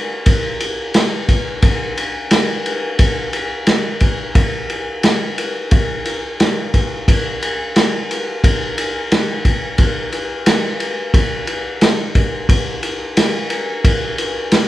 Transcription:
0.26 kick, ride
0.60 ride
0.94 snare, ride
1.29 kick, ride
1.62 kick, ride
1.97 ride
2.31 snare, ride
2.66 ride
2.99 kick, ride
3.33 ride
3.67 snare, ride
4.00 kick, ride
4.35 kick, ride
4.70 ride
5.03 snare, ride
5.38 ride
5.71 kick, ride
6.05 ride
6.40 snare, ride
6.74 kick, ride
7.08 kick, ride
7.42 ride
7.76 snare, ride
8.11 ride
8.44 kick, ride
8.78 ride
9.12 snare, ride
9.45 kick, ride
9.78 kick, ride
10.12 ride
10.46 snare, ride
10.80 ride
11.14 kick, ride
11.47 ride
11.81 snare, ride
12.15 kick, ride
12.49 kick, ride
12.83 ride
13.17 snare, ride
13.50 ride
13.85 kick, ride
14.18 ride
14.52 snare, ride

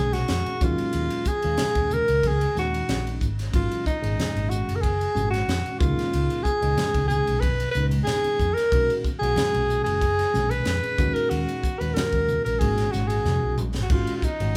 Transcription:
Already playing: B1 A#2 D#3 G#3 C#4 G#4
0.13 F#4, snare, ride
0.28 F2, snare, ride
0.46 muted fretless electric bass stroke, ride
0.61 D#2 A#2 D#3 F#3 G#3 C#4 F4, kick, hi-hat pedal, high conga
0.78 muted fretless electric bass stroke, ride
0.93 D#2, ride
1.10 ride
1.25 G#4, muted fretless electric bass stroke, kick, hi-hat pedal
1.42 D#2 A#2 D#3 G#3 C#4 F4, ride
1.57 snare, ride, muted conga, high conga
1.75 D#2, kick, ride
1.91 A#4, hi-hat pedal, low conga
2.08 C#2, ride
2.23 G#4, kick, ride, muted conga, high conga
2.41 ride
2.55 D#2 A#2 D#3 G#3 C#4 D#4 F#4, snare, hi-hat pedal
2.74 ride
2.89 A#1, snare, ride, high conga
3.07 ride
3.21 G#1, kick, hi-hat pedal
3.39 snare, ride
3.53 G#1 A#2 D#3 F#3 G#3 C#4 F4, kick, ride, muted conga
3.72 ride
3.86 D#4, muted fretless electric bass stroke, kick, hi-hat pedal
4.01 G#1 A#2 D#3 G#3 C#4 G#4, ride
4.19 snare, ride, muted conga, high conga
4.35 G#1, ride
4.49 F#4, hi-hat pedal
4.68 F#1, ride
4.76 A#4
4.81 G#4, kick, ride, muted conga
5.01 ride
5.14 G#1 A#2 D#3 G#3 C#4 F#4, hi-hat pedal, muted conga, high conga
5.31 F#4, snare, ride
5.48 F2, snare, ride
5.65 muted fretless electric bass stroke, ride
5.79 C#2 A#2 D#3 G#3 C#4 F4, kick, hi-hat pedal, high conga
5.98 muted fretless electric bass stroke, snare, ride
6.13 C#2, ride, muted conga
6.30 ride
6.43 G#4, muted fretless electric bass stroke, kick, hi-hat pedal
6.61 C#2 A#2 D#3 G#3 C#4 D#4, ride
6.78 snare, ride, muted conga, high conga
6.94 C#2, kick, ride
7.08 G#4, hi-hat pedal, low conga
7.27 B1, ride
7.40 B4, kick, ride, muted conga, high conga
7.60 ride
7.71 C#2 D#3 B4, hi-hat pedal
7.75 A#2 G#3 C#4 D#4
7.91 ride
8.04 A#2 G#4, snare, ride, high conga
8.24 muted fretless electric bass stroke, ride
8.39 F2, kick, hi-hat pedal
8.54 A#4, muted fretless electric bass stroke, ride
8.58 snare
8.72 B1 A#2 D#3 G#3 C#4 F#4, kick, ride, muted conga
8.90 ride
9.04 muted fretless electric bass stroke, kick, hi-hat pedal
9.19 B1 A#2 D#3 G#3 C#4 F#4 G#4, ride
9.36 snare, ride, muted conga, high conga
9.54 B1, ride
9.70 hi-hat pedal
9.84 F#1 G#4, ride
10.01 kick, ride, muted conga
10.19 snare, ride
10.33 B1 A#2 D#3 G#3 C#4 G#4, snare, hi-hat pedal, muted conga, high conga
10.51 B4, ride
10.65 F2, snare, ride
10.83 muted fretless electric bass stroke, ride
10.98 D#2 A#2 D#3 G#3 C#4 F#4, kick, hi-hat pedal, high conga
11.14 A#4, muted fretless electric bass stroke, ride
11.30 D#2 F#4, ride, muted conga
11.48 ride
11.63 muted fretless electric bass stroke, kick, hi-hat pedal
11.80 D#2 A#2 D#3 G#3 C#4 F#4 B4, ride
11.94 A#4, snare, ride, muted conga, high conga
12.12 D#2, kick, ride
12.28 hi-hat pedal, low conga
12.45 A#1 A#4, ride
12.59 G#1 A#2 D#3 G#3 C#4 F#4 G#4, kick, ride, muted conga, high conga
12.78 snare, ride
12.92 G#1 A#2 D#3 G#3 C#4 F#4, snare, hi-hat pedal, muted conga
13.08 G#4, ride
13.25 F2, snare, high conga, low conga
13.43 B1
13.58 A#1, hi-hat pedal, mid tom
13.75 G#1, snare
13.82 F#4
13.90 G#1 A#2 D#3 G#3 C#4 F4 F#4, kick, crash
14.07 ride
14.16 F4
14.22 D#4, muted fretless electric bass stroke, kick, hi-hat pedal
14.40 G#1 A#2 D#3 G#3 C#4 F#4, ride

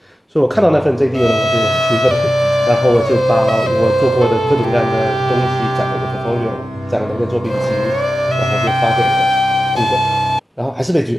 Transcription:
0.53 G2
1.18 E5
1.32 C3
2.09 C3 D5
2.88 C2
2.95 C#5
3.15 C5
3.48 E5
3.66 G2 C5
4.21 A4
4.44 C3
4.63 G4
5.20 C3
5.96 C2
6.74 G2
7.47 C3 C5
7.85 C#5
8.03 D5
8.28 C3 E5
8.67 G5
9.04 C2
9.76 A5
9.83 G2

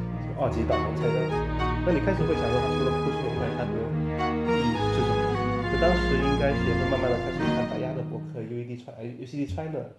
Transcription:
Already playing: A#1 A#2 F3 F4 A#4 F5 D6
0.00 D5
0.13 D#3 F4
0.28 A#3
0.42 D#2 D#3 F#3
0.57 A#3
0.71 F#4 D#5 F#5
0.86 A#4
1.01 A#4 D#5 A#5
1.15 D#6
1.29 A#1 A#2 D#4 G#4 G#5 A#5
1.44 D#6
1.58 F#4 D#5 F#5
1.73 A#4
1.88 D#4 D#5
2.03 D#4
2.17 D#2 D#3 B3 G#4 G#5
2.31 B3
2.45 D#5
2.60 B4
2.74 D#5
2.89 D#6
3.03 D#2 D#3 A#3 B5
3.18 D#6
3.32 B3 D#5
3.46 B4
3.61 G#3 D#5
3.76 D#4
3.89 D#2 D#3 A#3
4.04 A#3
4.18 F#4 D#5 F#5
4.33 A#4
4.47 A#4 D#5 A#5
4.62 D#6
4.76 G#1 G#2 B3 G#4 G#5
4.91 F3
5.05 F4
5.20 B4
5.33 F#4 G#4 F#5
5.49 F5
5.63 A#1 A#2 G#3 F4 F5
5.78 F3
5.93 D4
6.07 B4
6.21 G#4 G#5
6.36 D5
6.50 F1 F2 A#3 F4 F5 B5
6.65 D5
6.80 G#4
6.95 B4
7.10 D4
7.24 G#3
7.34 D#3 F#3
7.39 D#2 D#3 A#3 D#4 F#4 A#4 D#5
7.43 D#5

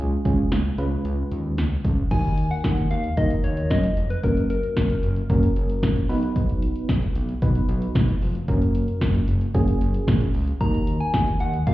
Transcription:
0.00 C#2 G#3 C#4 F4 G#4
0.25 C#2 G#3 C#4 F4 G#4, kick, closed hi-hat
0.52 C#2, snare, closed hi-hat
0.78 C#2 G#3 C#4 F4 B4, closed hi-hat
1.05 C#2, closed hi-hat
1.31 D#2, closed hi-hat
1.58 C#2, snare, closed hi-hat
1.84 C#2, kick, closed hi-hat
2.11 D#2 A#3 D#4 F#4 A#4 G#5, kick, closed hi-hat, crash
2.25 closed hi-hat
2.38 closed hi-hat
2.51 F#5, closed hi-hat
2.64 D#2, kick, snare, closed hi-hat
2.77 closed hi-hat
2.91 D#2 F5, closed hi-hat
3.04 closed hi-hat
3.17 D#2 A#3 D#4 F#4 A#4 D#5, kick, closed hi-hat
3.31 closed hi-hat
3.44 D#2 C#5, closed hi-hat
3.57 closed hi-hat
3.70 F#2 D#5, kick, snare, closed hi-hat
3.83 closed hi-hat
3.97 F1, closed hi-hat
4.10 B4, closed hi-hat
4.23 F#1 A#3 C#4 F#4 A#4, kick, closed hi-hat
4.37 closed hi-hat
4.50 A#4, closed hi-hat
4.63 closed hi-hat
4.77 F#1, kick, snare, closed hi-hat
4.90 closed hi-hat
5.03 F#1, closed hi-hat
5.16 closed hi-hat
5.30 F#1 A#3 C#4 F#4 A#4, kick, closed hi-hat
5.43 closed hi-hat
5.56 F#1, closed hi-hat
5.70 closed hi-hat
5.83 A#1, kick, snare, closed hi-hat
5.96 closed hi-hat
6.09 B1 B3 D#4 F#4 B4, open hi-hat
6.23 closed hi-hat
6.36 kick, closed hi-hat
6.49 closed hi-hat
6.62 closed hi-hat
6.76 closed hi-hat
6.89 B1, kick, snare, closed hi-hat
7.02 closed hi-hat
7.15 B1, closed hi-hat
7.29 closed hi-hat
7.42 B1 B3 D#4 F#4 B4, kick, closed hi-hat
7.55 closed hi-hat
7.69 B1, closed hi-hat
7.82 closed hi-hat
7.95 B1, kick, snare, closed hi-hat
8.08 closed hi-hat
8.22 F1, open hi-hat
8.35 closed hi-hat
8.48 F#1 A#3 C#4 F#4 A#4, kick, closed hi-hat
8.62 closed hi-hat
8.75 closed hi-hat
8.88 closed hi-hat
9.01 F#1, kick, snare, closed hi-hat
9.15 closed hi-hat
9.28 F#1, closed hi-hat
9.41 closed hi-hat
9.54 F#1 A#3 C#4 F#4 G#4, kick, closed hi-hat
9.68 closed hi-hat
9.81 F#1, closed hi-hat
9.94 closed hi-hat
10.08 A#1, kick, snare, closed hi-hat
10.21 closed hi-hat
10.34 C#2, open hi-hat
10.48 closed hi-hat
10.61 D#2 A#3 D#4 F#4 A#4 A#5, kick, closed hi-hat
10.74 closed hi-hat
10.87 closed hi-hat
11.00 G#5, closed hi-hat
11.14 D#2, kick, snare, closed hi-hat
11.27 closed hi-hat
11.40 D#2 F#5, closed hi-hat
11.54 closed hi-hat
11.67 D#2 A#3 D#4 F#4 A#4 F5, kick, closed hi-hat

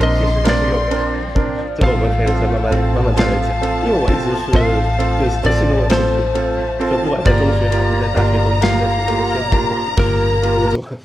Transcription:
Already playing: F3 C4
0.00 A#1 C4 D4 A#4 D#5 C6, ride
0.23 F3
0.44 F3 C4 D4 A#4, snare, ride
0.49 D5
0.69 C4
0.90 F3 C4 D4 A#4, ride
1.14 C4
1.35 C4 D4 A#4, kick, ride
1.58 F3
1.81 A1 F3 C4 F4 A4 F5 A5, kick, ride
2.04 A3
2.26 F3 C4 F4 A4, ride
2.50 A3
2.71 A1 C4 F4 A4, ride
2.95 F3
3.16 F3 C4 F4 A4 F5, snare, ride
3.39 A3
3.61 F3 C4 F4 A4, ride
3.86 A3
4.08 C4 F4 A4, kick, ride
4.31 F3
4.53 A1 F3 C4 F4 A4 F5, kick, ride
4.76 A3
4.99 F3 C4 F4 A4, ride
5.22 A3
5.43 A1 C4 F4 A4 D5, ride
5.67 F3
5.90 F3 C4 F4 A4 C5, snare, ride
6.12 A3
6.34 F3 C4 F4 A4, ride
6.57 A3
6.80 C4 F4 A4 A5, ride
7.02 F3
7.20 A5
7.25 G1 F3 A#3 F4 G4 D5 A#5, kick, ride
7.47 A#3
7.70 F3 A#3 F4 G4, ride
7.92 A#3
8.15 G1 A#3 D4 F4 G4, ride
8.38 F3
8.61 F3 A#3 F4 G4 F5, snare, ride
8.84 A#3
9.07 F3 A#3 F4 G4, ride
9.30 A#3
9.52 A#3 D4 F4 G4, kick, ride
9.74 F3
9.97 G1 F3 A#3 F4 G4 A#4, kick, ride
10.20 A#3
10.42 F3 A#3 F4 G4, ride
10.66 A#3

